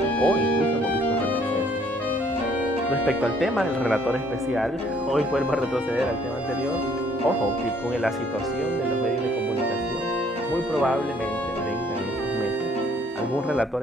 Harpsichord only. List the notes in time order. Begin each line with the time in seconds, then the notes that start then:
0.00 D#3 G3 A#4
1.17 G#2 C4 G#4 C5
2.36 A#2 A#3 F4 C#5
2.77 A#3 F4 C#5
3.58 C3 C4 C5
4.79 F3 G#3 C4 G#4
5.19 G#3 C4 G#4
5.62 D#3
5.99 C#3 G#3 F4 C#5
6.82 C3
7.19 A#2 A#3 C#4 F4
7.58 A#3 C#4 F4
8.39 C3 C4 F4
9.18 C3 C4
9.57 A#2 A#3 C#4 F4
10.36 A#3 C#4 F4
10.76 F2 C3 G#3 F4
11.55 G#3 C4 F4
11.95 C3 A#3 C4 E4
12.75 A#3 C4 E4
13.16 F3 G#3 C4 F4